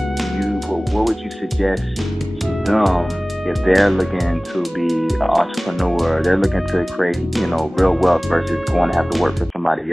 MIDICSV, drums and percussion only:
0, 0, Header, 1, 2, 480
1, 0, Start_track
1, 0, Tempo, 895522
1, 1531, Time_signature, 4, 2, 24, 8
1, 5094, End_track
2, 0, Start_track
2, 0, Title_t, "Drums"
2, 91, Note_on_c, 9, 42, 78
2, 105, Note_on_c, 9, 38, 108
2, 145, Note_off_c, 9, 42, 0
2, 159, Note_off_c, 9, 38, 0
2, 225, Note_on_c, 9, 42, 36
2, 279, Note_off_c, 9, 42, 0
2, 333, Note_on_c, 9, 42, 77
2, 387, Note_off_c, 9, 42, 0
2, 465, Note_on_c, 9, 36, 96
2, 465, Note_on_c, 9, 42, 48
2, 476, Note_on_c, 9, 38, 33
2, 519, Note_off_c, 9, 36, 0
2, 519, Note_off_c, 9, 42, 0
2, 530, Note_off_c, 9, 38, 0
2, 573, Note_on_c, 9, 42, 93
2, 627, Note_off_c, 9, 42, 0
2, 702, Note_on_c, 9, 42, 37
2, 756, Note_off_c, 9, 42, 0
2, 809, Note_on_c, 9, 42, 76
2, 815, Note_on_c, 9, 36, 93
2, 863, Note_off_c, 9, 42, 0
2, 869, Note_off_c, 9, 36, 0
2, 949, Note_on_c, 9, 42, 42
2, 1003, Note_off_c, 9, 42, 0
2, 1052, Note_on_c, 9, 42, 73
2, 1066, Note_on_c, 9, 38, 58
2, 1105, Note_off_c, 9, 42, 0
2, 1120, Note_off_c, 9, 38, 0
2, 1183, Note_on_c, 9, 42, 35
2, 1185, Note_on_c, 9, 48, 67
2, 1237, Note_off_c, 9, 42, 0
2, 1238, Note_off_c, 9, 48, 0
2, 1291, Note_on_c, 9, 42, 80
2, 1292, Note_on_c, 9, 45, 96
2, 1344, Note_off_c, 9, 42, 0
2, 1346, Note_off_c, 9, 45, 0
2, 1426, Note_on_c, 9, 43, 103
2, 1427, Note_on_c, 9, 42, 52
2, 1479, Note_off_c, 9, 43, 0
2, 1480, Note_off_c, 9, 42, 0
2, 1532, Note_on_c, 9, 36, 99
2, 1534, Note_on_c, 9, 42, 69
2, 1585, Note_off_c, 9, 36, 0
2, 1588, Note_off_c, 9, 42, 0
2, 1663, Note_on_c, 9, 42, 44
2, 1716, Note_off_c, 9, 42, 0
2, 1768, Note_on_c, 9, 42, 58
2, 1822, Note_off_c, 9, 42, 0
2, 1905, Note_on_c, 9, 36, 80
2, 1907, Note_on_c, 9, 42, 45
2, 1959, Note_off_c, 9, 36, 0
2, 1961, Note_off_c, 9, 42, 0
2, 2012, Note_on_c, 9, 42, 67
2, 2026, Note_on_c, 9, 38, 98
2, 2066, Note_off_c, 9, 42, 0
2, 2080, Note_off_c, 9, 38, 0
2, 2145, Note_on_c, 9, 42, 43
2, 2199, Note_off_c, 9, 42, 0
2, 2253, Note_on_c, 9, 36, 80
2, 2253, Note_on_c, 9, 42, 62
2, 2307, Note_off_c, 9, 36, 0
2, 2307, Note_off_c, 9, 42, 0
2, 2386, Note_on_c, 9, 42, 43
2, 2398, Note_on_c, 9, 38, 30
2, 2440, Note_off_c, 9, 42, 0
2, 2451, Note_off_c, 9, 38, 0
2, 2493, Note_on_c, 9, 42, 84
2, 2546, Note_off_c, 9, 42, 0
2, 2624, Note_on_c, 9, 42, 44
2, 2677, Note_off_c, 9, 42, 0
2, 2732, Note_on_c, 9, 42, 70
2, 2735, Note_on_c, 9, 36, 83
2, 2785, Note_off_c, 9, 42, 0
2, 2788, Note_off_c, 9, 36, 0
2, 2869, Note_on_c, 9, 42, 37
2, 2923, Note_off_c, 9, 42, 0
2, 2971, Note_on_c, 9, 42, 67
2, 2988, Note_on_c, 9, 38, 97
2, 3024, Note_off_c, 9, 42, 0
2, 3041, Note_off_c, 9, 38, 0
2, 3103, Note_on_c, 9, 36, 86
2, 3103, Note_on_c, 9, 42, 47
2, 3156, Note_off_c, 9, 36, 0
2, 3157, Note_off_c, 9, 42, 0
2, 3211, Note_on_c, 9, 42, 65
2, 3223, Note_on_c, 9, 38, 35
2, 3265, Note_off_c, 9, 42, 0
2, 3277, Note_off_c, 9, 38, 0
2, 3346, Note_on_c, 9, 42, 49
2, 3400, Note_off_c, 9, 42, 0
2, 3450, Note_on_c, 9, 36, 98
2, 3451, Note_on_c, 9, 42, 75
2, 3504, Note_off_c, 9, 36, 0
2, 3505, Note_off_c, 9, 42, 0
2, 3581, Note_on_c, 9, 42, 47
2, 3635, Note_off_c, 9, 42, 0
2, 3686, Note_on_c, 9, 42, 59
2, 3740, Note_off_c, 9, 42, 0
2, 3826, Note_on_c, 9, 42, 48
2, 3879, Note_off_c, 9, 42, 0
2, 3928, Note_on_c, 9, 42, 70
2, 3942, Note_on_c, 9, 38, 109
2, 3981, Note_off_c, 9, 42, 0
2, 3995, Note_off_c, 9, 38, 0
2, 4065, Note_on_c, 9, 42, 43
2, 4118, Note_off_c, 9, 42, 0
2, 4172, Note_on_c, 9, 36, 83
2, 4172, Note_on_c, 9, 42, 65
2, 4225, Note_off_c, 9, 36, 0
2, 4226, Note_off_c, 9, 42, 0
2, 4303, Note_on_c, 9, 42, 43
2, 4314, Note_on_c, 9, 38, 31
2, 4357, Note_off_c, 9, 42, 0
2, 4368, Note_off_c, 9, 38, 0
2, 4411, Note_on_c, 9, 42, 87
2, 4464, Note_off_c, 9, 42, 0
2, 4541, Note_on_c, 9, 42, 45
2, 4595, Note_off_c, 9, 42, 0
2, 4647, Note_on_c, 9, 42, 73
2, 4652, Note_on_c, 9, 36, 92
2, 4700, Note_off_c, 9, 42, 0
2, 4706, Note_off_c, 9, 36, 0
2, 4787, Note_on_c, 9, 42, 36
2, 4841, Note_off_c, 9, 42, 0
2, 4888, Note_on_c, 9, 42, 68
2, 4905, Note_on_c, 9, 38, 94
2, 4942, Note_off_c, 9, 42, 0
2, 4959, Note_off_c, 9, 38, 0
2, 5021, Note_on_c, 9, 36, 85
2, 5021, Note_on_c, 9, 42, 50
2, 5075, Note_off_c, 9, 36, 0
2, 5075, Note_off_c, 9, 42, 0
2, 5094, End_track
0, 0, End_of_file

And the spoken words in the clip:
do you what would you suggest to them if they're looking to be an entrepreneur, they're looking to create, you know, real wealth versus going to have to work for somebody